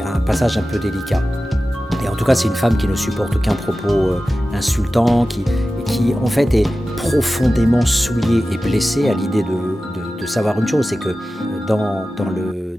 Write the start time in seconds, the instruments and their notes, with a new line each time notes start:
Already playing: nylon-string guitar D#3 C#4 F4 G4, glockenspiel D#6
0.10 glockenspiel F6
0.14 picked electric bass F2, glockenspiel D#6, kick, shaker
0.32 picked electric bass D#2, glockenspiel G6, snare, closed hi-hat, shaker
0.54 glockenspiel F6, snare, shaker
0.73 picked electric bass C#2, closed hi-hat, shaker
0.95 glockenspiel G6, shaker
1.11 picked electric bass A#1, nylon-string guitar D#3 C#4 F4 G4, kick, closed hi-hat, shaker
1.33 glockenspiel F6, shaker
1.51 picked electric bass C2, kick, closed hi-hat
1.72 glockenspiel C#6, shaker
1.90 picked electric bass A#1, glockenspiel D#6, snare, closed hi-hat, shaker
2.14 glockenspiel F6, shaker
2.29 picked electric bass F2, nylon-string guitar F4 G4, closed hi-hat, shaker
2.34 nylon-string guitar C#4
2.53 glockenspiel G6, shaker
2.69 picked electric bass F1, nylon-string guitar F3 G#3 D#4, glockenspiel F6, kick, closed hi-hat, shaker
2.75 nylon-string guitar G4
2.92 glockenspiel D#6, shaker
3.10 glockenspiel D#6, closed hi-hat, shaker
3.30 picked electric bass G#1, glockenspiel F6, kick, shaker
3.50 glockenspiel D#6, snare, closed hi-hat, shaker
3.71 glockenspiel D#6, snare, shaker
3.89 picked electric bass G#1, glockenspiel C6, closed hi-hat, shaker
4.11 glockenspiel D#6, shaker
4.27 picked electric bass C2, nylon-string guitar F3 G#3 D#4 G4, kick, closed hi-hat, shaker
4.50 shaker
4.67 picked electric bass F1, kick, closed hi-hat
4.87 shaker
5.07 picked electric bass G1, snare, closed hi-hat, shaker
5.28 shaker
5.45 picked electric bass G#1, nylon-string guitar F3 A#3 C4, kick, closed hi-hat, shaker
5.68 shaker
5.85 picked electric bass G#1, nylon-string guitar G#2 F3 A#3, closed hi-hat, shaker
5.90 nylon-string guitar C4
6.08 shaker
6.25 closed hi-hat, shaker
6.46 picked electric bass G1, kick, shaker
6.64 picked electric bass G#1, glockenspiel D#6, snare, closed hi-hat, shaker
6.87 glockenspiel F6, snare, shaker
7.03 picked electric bass F1, glockenspiel G#6, closed hi-hat, shaker
7.26 glockenspiel A#6, shaker
7.43 picked electric bass D#2, nylon-string guitar G#2 F3 A#3 C4, glockenspiel F6, kick, closed hi-hat, shaker
7.66 shaker
7.81 picked electric bass C2, kick, closed hi-hat, shaker
7.86 glockenspiel F6
8.04 shaker
8.22 picked electric bass F2, glockenspiel D#6, snare, closed hi-hat, shaker
8.44 shaker
8.62 picked electric bass A#1, nylon-string guitar F3 A#3 C4, open hi-hat, shaker
8.82 shaker
9.01 nylon-string guitar G#2 F3 C4, glockenspiel D#6
9.06 nylon-string guitar D#4
9.83 glockenspiel F6
10.05 glockenspiel F6
10.22 glockenspiel G#6
10.60 nylon-string guitar G#2 F3 C4 D#4, glockenspiel F6
11.01 glockenspiel D#6
11.37 nylon-string guitar G#2 F3 C4 D#4
11.62 glockenspiel F6
11.79 glockenspiel D#6
12.17 nylon-string guitar G#2 F3 C4
12.22 nylon-string guitar D#4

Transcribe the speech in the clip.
un passage un peu délicat. Et en tout cas, c'est une femme qui ne supporte aucun propos insultant, qui, qui en fait est profondément souillée et blessée à l'idée de, de, de, savoir une chose, c'est que dans, dans, le,